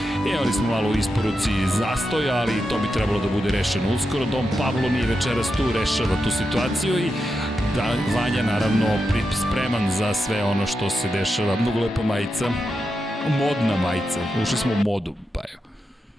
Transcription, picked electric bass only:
0.15 0.34 G1 medium
0.42 0.61 G1 medium
0.67 0.86 G1 medium
0.95 1.13 G1 medium
1.21 1.39 A1 medium
1.45 1.63 B1 medium
1.71 1.89 B1 medium
1.98 2.16 B1 medium
2.22 2.40 B1 medium
2.47 2.65 B1 medium
2.74 2.92 B2 medium
2.98 3.17 A2 medium
3.25 3.43 B1 medium
3.50 3.68 F#1 medium
3.77 3.95 F#1 medium
4.01 4.19 F#1 medium
4.26 4.44 F#1 medium
4.50 4.69 F#1 medium
4.78 4.96 F#1 medium
5.02 5.21 F#1 medium
5.28 5.46 C#2 medium
5.54 5.72 D2 medium
5.79 5.97 D2 medium
6.05 6.23 D2 medium
6.30 6.48 D2 medium
6.56 6.74 D2 medium
6.82 7.00 D3 medium
7.07 7.25 B2 medium
7.33 7.51 D2 medium
7.59 7.77 G1 medium
7.84 8.02 G1 medium
8.09 8.27 G1 medium
8.35 8.53 G1 loud
8.60 8.78 G1 medium
8.87 9.04 G1 medium
9.10 9.29 G1 medium
9.38 9.56 G1 medium

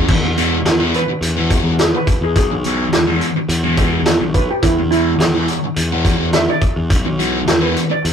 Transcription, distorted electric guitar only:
0.23 muted distorted electric guitar stroke medium
0.37 0.56 E2 medium
0.37 0.56 B2 medium
0.37 0.56 E3 medium
0.66 muted distorted electric guitar stroke soft
0.79 0.99 E2 medium
0.79 0.98 B2 medium
0.79 0.98 E3 medium
1.08 muted distorted electric guitar stroke soft
1.36 1.50 E2 medium
1.36 1.51 B2 medium
1.36 1.51 E3 medium
1.51 1.69 E2 medium
1.51 1.70 B2 medium
1.51 1.70 E3 medium
1.94 muted distorted electric guitar stroke medium
2.51 muted distorted electric guitar stroke soft
2.65 2.84 E2 medium
2.65 2.84 B2 medium
2.65 2.84 E3 medium
2.94 muted distorted electric guitar stroke soft
3.07 3.26 E2 medium
3.07 3.26 B2 medium
3.07 3.26 E3 medium
3.36 muted distorted electric guitar stroke medium
3.64 3.77 E2 medium
3.64 3.77 B2 medium
3.64 3.77 E3 medium
3.78 3.97 E2 medium
3.78 3.97 B2 medium
3.78 3.97 E3 medium
4.21 muted distorted electric guitar stroke medium
4.78 muted distorted electric guitar stroke medium
4.92 5.11 E2 medium
4.92 5.11 B2 medium
4.92 5.11 E3 medium
5.20 muted distorted electric guitar stroke medium
5.34 5.54 E2 medium
5.34 5.53 B2 medium
5.34 5.53 E3 medium
5.64 muted distorted electric guitar stroke soft
5.92 6.05 E2 medium
5.92 6.06 B2 medium
5.92 6.06 E3 medium
6.06 6.24 E2 medium
6.06 6.25 B2 medium
6.06 6.25 E3 medium
6.48 muted distorted electric guitar stroke medium
7.04 muted distorted electric guitar stroke medium
7.18 7.37 E2 medium
7.18 7.38 B2 medium
7.18 7.38 E3 medium
7.47 muted distorted electric guitar stroke soft
7.61 7.80 E2 medium
7.61 7.80 B2 medium
7.61 7.80 E3 medium
7.89 muted distorted electric guitar stroke soft

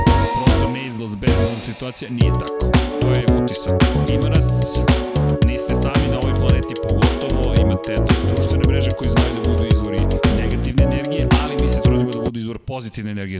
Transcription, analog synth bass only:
0.07 0.25 F#1 loud
0.47 0.65 F#1 loud
1.27 1.46 F#1 loud
2.21 2.40 B1 loud
2.61 2.71 B1 medium
3.01 3.20 B1 medium
3.28 3.47 B2 loud
3.68 3.78 F#2 medium
3.95 4.04 D2 loud
4.08 4.18 G#1 medium
4.22 4.37 A1 medium
4.35 4.64 B1 loud
4.75 4.85 B1 medium
5.15 5.35 D2 medium
5.69 5.88 B1 medium
5.96 6.15 A1 medium
6.23 6.61 F#1 medium
6.90 6.99 F#1 loud
7.30 7.58 F#1 medium
7.56 7.76 F#2 loud
7.97 8.06 A#1 medium
8.24 8.33 F#1 medium
8.37 8.47 F#1 medium
8.50 8.60 E1 medium
8.64 8.92 F#1 loud
9.04 9.14 E1 medium
9.44 9.63 E1 medium
9.98 10.17 F#1 medium
10.24 10.53 E1 loud
10.52 10.70 A#1 medium
10.78 10.97 B1 loud
11.19 11.28 B1 medium
11.59 11.78 B1 medium
11.85 12.04 B2 loud

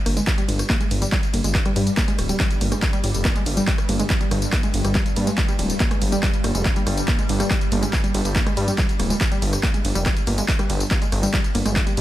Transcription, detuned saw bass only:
0.06 0.20 G1 loud
0.48 0.62 G1 medium
0.91 1.05 G1 medium
1.33 1.40 G1 medium
1.44 1.58 G1 loud
1.76 1.90 G2 loud
2.19 2.32 D1 medium
2.61 2.75 G1 medium
3.04 3.11 G1 medium
3.14 3.28 F1 loud
3.46 3.60 G1 loud
3.89 4.03 G1 medium
4.31 4.45 G1 loud
4.74 4.81 G1 medium
4.85 4.98 G1 medium
5.16 5.30 G2 loud
5.59 5.73 D1 medium
6.02 6.15 G1 medium
6.44 6.51 G1 loud
6.55 6.69 F1 medium
6.87 7.00 G1 loud
7.29 7.43 G1 medium
7.72 7.86 G1 medium
8.14 8.21 G1 medium
8.25 8.39 G1 medium
8.57 8.71 G2 loud
9.00 9.13 D1 medium
9.42 9.56 G1 medium
9.85 9.92 G1 medium
9.95 10.09 F1 loud
10.27 10.41 G1 loud
10.70 10.84 G1 medium
11.12 11.26 G1 loud
11.55 11.62 G1 medium
11.65 11.79 G1 loud
11.97 12.01 G2 loud

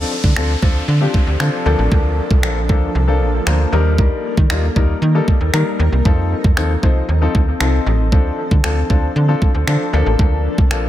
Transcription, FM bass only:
0.24 0.33 D3 loud
0.36 0.56 D2 medium
0.62 0.82 D2 medium
0.88 1.07 D3 loud
1.27 1.37 D2 medium
1.40 1.50 D3 loud
1.66 1.75 D2 loud
1.79 1.88 A1 medium
1.92 2.21 D2 loud
2.31 2.45 C2 medium
2.43 2.71 A#1 medium
2.69 2.89 D2 loud
2.95 3.22 C2 medium
3.21 3.40 A#1 medium
3.47 3.66 D2 medium
3.73 4.11 D#2 medium
4.37 4.47 D#3 medium
4.50 4.69 D#2 medium
4.76 4.95 D#2 medium
5.02 5.21 D#3 loud
5.41 5.50 D#2 medium
5.54 5.63 D#3 loud
5.79 5.89 D#2 loud
5.92 6.02 C2 medium
6.05 6.34 F2 loud
6.44 6.54 F2 medium
6.57 6.76 D#2 medium
6.83 7.02 C2 medium
7.09 7.28 D#2 medium
7.35 7.54 D2 loud
7.61 7.80 C2 medium
7.86 8.14 A1 loud
8.12 8.32 D2 loud
8.51 8.61 D3 medium
8.64 8.83 D2 medium
8.90 9.09 D2 medium
9.16 9.35 D3 medium
9.55 9.64 D2 medium
9.67 9.77 D3 loud
9.93 10.03 D2 loud
10.06 10.16 A1 medium
10.19 10.48 D2 loud
10.58 10.73 C2 medium
10.71 10.88 A#1 medium

